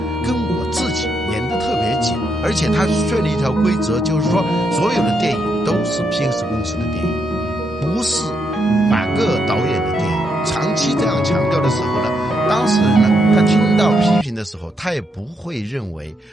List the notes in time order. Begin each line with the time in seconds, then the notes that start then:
Already playing: D#2 A#4
0.21 A#2
0.50 F#3
0.77 F#3 D#4 F#5
1.03 A#4
1.28 F#4
1.50 F#3 A#4 F5
1.76 D#4
1.99 A#2
2.20 D#2 D#5
2.43 D#3
2.66 G#3
2.88 G#3 D#4
3.11 B4
3.34 G#4
3.56 G#3 B4
3.79 D#4
4.02 D#3
4.23 A#1 F3 A#4
4.48 F3
4.71 D4 A#4
4.95 B1 G#3 F5
5.20 G#3
5.33 D#5
5.44 D#4 G#4
5.69 A#1 F3 D5
5.95 F3
6.21 F4 A#4
6.49 D#2 D#5
6.77 A#2
7.03 F#3
7.31 F#3 D#4
7.59 A#4
7.86 F#4
8.12 D#3 A#4 D#5
8.41 D#4
8.53 G#3 G#5
8.67 A#2
8.90 F#2 F#3 F#5
9.08 C#3
9.26 F#3
9.43 E4
9.60 A#4
9.77 F#4
9.93 E3 E5
10.12 A#5
10.28 D#3 D#5 E5
10.47 F#4
10.64 E4
10.80 C#3
10.97 B1 C#3 C#5
11.14 F#2
11.30 F#3
11.47 D#4
11.63 B2 B4
11.79 F#4
11.96 D#5
12.13 B5
12.30 D#3 D#5
12.46 F#4
12.62 G#3 D#4 G#5
12.79 F#2
12.95 G#2 F#3 F#5
13.11 D#3
13.28 G#3
13.44 D#4
13.60 B4
13.76 G#4
13.91 F3 D#5 F5
14.08 B5